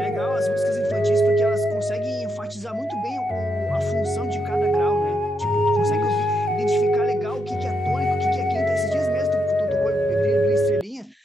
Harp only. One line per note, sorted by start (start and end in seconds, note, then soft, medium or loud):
0.00 0.87 G#2 soft
0.00 0.95 D#3 soft
0.00 0.53 F#4 soft
0.00 0.90 G#4 soft
0.00 0.96 A#4 soft
0.16 3.32 D#5 soft
0.54 0.89 F#4 soft
0.88 3.30 G#2 soft
0.88 4.79 G#3 soft
0.88 4.03 F#4 soft
0.88 4.38 G#4 soft
0.92 4.72 C#5 soft
3.29 5.44 F#2 soft
3.68 5.45 C#3 soft
4.04 5.06 F#4 soft
4.39 6.47 G#4 soft
4.73 5.44 C#5 soft
5.07 6.12 F#4 soft
5.41 7.52 G#2 soft
5.77 7.52 D#3 soft
6.14 7.15 F#4 soft
6.49 7.53 G#4 soft
6.82 7.53 B4 soft
7.16 8.19 F#4 soft
7.51 9.73 F#2 soft
7.85 9.72 C#3 soft
8.20 9.29 F#4 soft
8.55 9.72 A4 soft
8.91 10.81 C#5 soft
9.30 9.72 F#4 soft
9.68 10.81 C#2 soft
10.09 10.81 G#2 soft
10.47 10.81 E4 soft